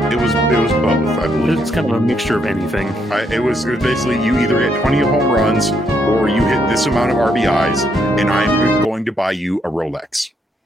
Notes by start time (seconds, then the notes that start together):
0.00 G#3 F4 G#4, snare
0.16 D2 A#3 A#4, concert bass drum, snare
0.33 G#3 A#3 F4 A#4, snare
0.51 F3 G#3 F4 G#4, snare
0.69 D#2 C4 C5, concert bass drum, snare
0.86 G#3 A#3 C4 D#4 A#4
1.03 D#3 G#3 C4 D#4 G#4
1.21 D#2 G3 G4, concert bass drum, snare
1.38 A#3 D#4
1.55 D#3 G3 A#3 D#4 G4
1.73 G#2 G#3 G#4, concert bass drum, snare
1.90 G#3 C4 D#4
2.07 D#3 G#3 C4 D#4, snare
2.25 D#2 D#3, concert bass drum, snare
2.41 C3 G#3 C4 D#4, snare
2.59 C#3 G#3 C4 D#4, snare
2.76 G#2 D#3, concert bass drum, snare
2.93 D#3 G#3 C4 D#4
3.10 C#3 G#3 C4 D#4
3.28 D#2 D#3 G#4, concert bass drum, snare
3.45 G#3 C4 D#4
3.63 F3 G#3 C4 D#4 C5
3.78 C#2 F3 G#3 C#5, concert bass drum, snare, crash
3.98 G#3 C#4 F4
4.15 G#3 C#4 F4 D#5
4.32 G#1 G#4 F5, concert bass drum, snare
4.49 G#3 C#4 F4 C#5
4.67 G#3 C#4 F4 D#5
4.84 C#2 F4 C#5, concert bass drum, snare
5.02 G#3 C#4 F4 C5, snare
5.19 G#3 C#4 F4 C#5, snare
5.36 G#1, concert bass drum, snare
5.53 G#3 C#4 F4 A#4, snare
5.70 G#3 C#4 F4 G#4, snare
5.87 C#2 D#3 G3 C#5, concert bass drum, snare
6.05 A#3 D#4 G4
6.22 A#3 D#4 G4 C5
6.39 C#2 D#4 A#4, concert bass drum, snare
6.57 A#3 C#4 D#4 G4
6.74 A#3 D#4 G4
6.91 C#2 F4, concert bass drum, snare
7.08 A#3 D#4 G4, snare
7.26 A#3 D#4 G4, snare
7.43 C#2 G4, concert bass drum, snare
7.60 A#3 D#4 G4, snare
7.77 A#3 D#4 G4 A#4, snare
7.93 C2 D#3 G#3 D#4 C5, concert bass drum, snare, crash
8.12 G#3 D#4 G#4
8.29 G#3 D#4 G#4 C#5
8.45 C2 D#4 D#5, concert bass drum, snare
8.63 G#3 D#4 G#4 C5
8.79 G#3 D#4 G#4 D#5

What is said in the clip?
It was it was both, I believe. It's kind of a mixture of anything. I, it was it was basically you either get 20 home runs or you hit this amount of RBIs, and I'm going to buy you a Rolex.